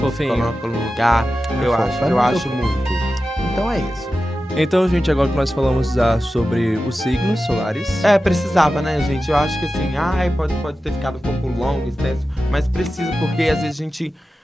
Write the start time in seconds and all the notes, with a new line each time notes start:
Already playing: G#1 C5
0.35 D#2 D#3 F#3 C4 D#4 G#4
0.73 D#3 F#3 C4 D#4 G#4 G#5
0.95 C4 D#4 G#4
1.10 C#2 C#3 G#3 C4 F4 G#4 C#5 F5
1.49 C#3 G#3 C4 F4 G#4 G5
1.73 F5
1.86 G#1 C#3 G#3 C4 F4 G#4
2.24 C#3 G#3 C4 F4 G#4 G#5
2.47 C4 F4 G#4
2.61 C2 C3 G3 A#3 E4 G4 C5 C6
2.86 A#5
3.00 C3 G3 A#3 E4 G4
3.24 G5
3.36 G1 C3 G3 A#3 E4 G4
3.75 C3 G3 A#3 E4 G4
3.97 A#3 E4 G4
4.12 F2 F3 C4 D#4 G#4
4.49 F3 C4 D#4 G#4
4.87 C2 F3 C4 D#4 G#4 A#4
5.11 G#4
5.24 F3 C4 D#4 G4 G#4
5.48 C4 D#4 G#4
5.62 C2 C3 F#3 A#3 D#4 F#4 A#4
6.00 C3 F#3 A#3 D#4 A#4
6.37 F2 F3 C4 D#4 F4 A4
6.75 F3 C4 D#4 A4
6.99 C4 D#4 A4 G5
7.13 A#2 F3 G#3 C#4 F4 A#4 G#5
7.36 F5
7.50 G#2 F3 G#3 C#4 F4 A#4
7.73 C#5
7.87 G2 F3 G#3 C#4 F4 A#4
8.23 F2 F3 G#3 C#4 F4 A#4 C5
8.48 C#4 F4 A#4
8.61 D#2 D#3 F#3 C#4 D#4 A#4 D#5
8.83 F5
8.99 C#2 D#3 F#3 C#4 D#4 A#4 F#5
9.14 G5
9.21 G#5
9.36 G#1 D#3 F#3 C4 D#4 G#4
9.74 C2 D#3 F#3 C4 D#4 G#4
9.97 C4 D#4 G#4
10.11 C#2 C#3 G#3 C4 F4 G#4
10.50 D#2 C#3 G#3 C4 F4 G#4
10.87 C#2 C#3 G#3 C4 F4 G#4
11.24 A#1 C#3 G#3 C4 F4 G#4
11.46 C4 F4 G#4
11.61 C2 C3 F#3 A#3 D#4 A#4
11.98 C#2 C3 F#3 A#3 D#4 A#4
12.37 B1 B2 D#3 F#3 A3 B3 D#4 F#4 A4
12.74 D#2 B2 D#3 F#3 A3 B3 D#4 F#4 A4
12.97 A3 D#4 F#4 F#5
13.11 A#2 F3 G#3 C#4 F4 A#4 G#5
13.35 F5
13.48 G#2 F3 G#3 C#4 F4 A#4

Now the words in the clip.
Fofinho. Se coloca no lugar. É eu fofo, acho, é eu acho fofo. muito. Então é isso. Então, gente, agora que nós falamos ah, sobre os signos solares. É, precisava, né, gente? Eu acho que assim, ai, pode, pode ter ficado um pouco longo, extenso, mas precisa, porque às vezes a gente.